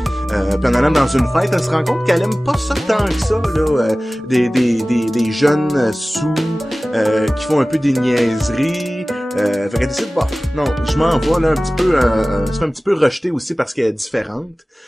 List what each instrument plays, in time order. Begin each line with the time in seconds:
0.06 808-style bass B1, felt piano D5 D6, kick, closed hi-hat
0.29 closed hi-hat
0.51 closed hi-hat
0.73 felt piano B4 B5, closed hi-hat
0.96 felt piano E5 E6, snare, clap, closed hi-hat
1.18 808-style bass B2, felt piano D5 D6, kick, closed hi-hat
1.41 closed hi-hat
1.47 closed hi-hat
1.53 closed hi-hat
1.58 closed hi-hat
1.64 closed hi-hat
1.86 felt piano B4 B5, closed hi-hat
2.09 closed hi-hat
2.17 closed hi-hat
2.24 closed hi-hat
2.32 closed hi-hat
2.54 808-style bass B1, felt piano C#5 C#6, kick, open hi-hat
2.76 808-style bass F#3, snare, clap, closed hi-hat
2.99 808-style bass B1, kick, closed hi-hat
3.07 snare, closed hi-hat
3.14 closed hi-hat
3.22 808-style bass F#2, kick, closed hi-hat
3.44 808-style bass B1, felt piano D5 D6, kick, open hi-hat
3.55 808-style bass B1, kick
3.66 felt piano A3 A4, closed hi-hat
3.89 closed hi-hat
4.12 closed hi-hat
4.34 felt piano F#3 F#4, closed hi-hat
4.57 felt piano B3 B4, snare, clap, closed hi-hat
4.79 felt piano A3 A4, closed hi-hat
5.02 closed hi-hat
5.08 closed hi-hat
5.13 closed hi-hat
5.19 closed hi-hat
5.25 closed hi-hat
5.47 felt piano F#3 F#4, closed hi-hat
5.70 closed hi-hat
5.93 closed hi-hat
6.15 felt piano E3 E4, closed hi-hat
6.37 felt piano A3 A4, snare, clap, closed hi-hat
6.60 felt piano C#4 C#5, closed hi-hat
6.71 snare
6.83 felt piano B3 B4, closed hi-hat
7.05 felt piano A3 A4, closed hi-hat
7.28 felt piano D4 D5, kick, closed hi-hat
7.50 closed hi-hat
7.73 closed hi-hat
7.95 felt piano B3 B4, closed hi-hat
8.17 felt piano E4 E5, snare, clap, closed hi-hat
8.40 felt piano D4 D5, kick, closed hi-hat
8.63 closed hi-hat
8.69 closed hi-hat
8.74 closed hi-hat
8.80 closed hi-hat
8.86 closed hi-hat
9.08 felt piano B3 B4, closed hi-hat
9.31 closed hi-hat
9.38 closed hi-hat
9.46 closed hi-hat
9.54 closed hi-hat
9.75 felt piano C#4 C#5, kick, closed hi-hat
9.98 snare, clap, closed hi-hat
10.21 kick, closed hi-hat
10.29 snare, closed hi-hat
10.36 closed hi-hat
10.43 kick, closed hi-hat
10.66 felt piano D4 D5, kick, closed hi-hat
10.77 kick
10.88 808-style bass F#1, felt piano A3 A4, kick, closed hi-hat
11.11 closed hi-hat
11.22 snare
11.34 closed hi-hat
11.56 felt piano F#3 F#4, closed hi-hat
11.78 felt piano B3 B4, snare, clap, closed hi-hat
12.01 808-style bass F#1, felt piano A3 A4, kick, closed hi-hat
12.24 closed hi-hat
12.47 closed hi-hat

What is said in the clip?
Euh, puis en allant dans une fête, elle se rend compte qu'elle aime pas ça tant que ça, là, euh, des, des, des, des jeunes euh, sous euh, qui font un peu des niaiseries. Euh, fait qu'elle décide, bah, non, je m'en vais là un petit peu, euh, euh, fait un petit peu rejeter aussi parce qu'elle est différente.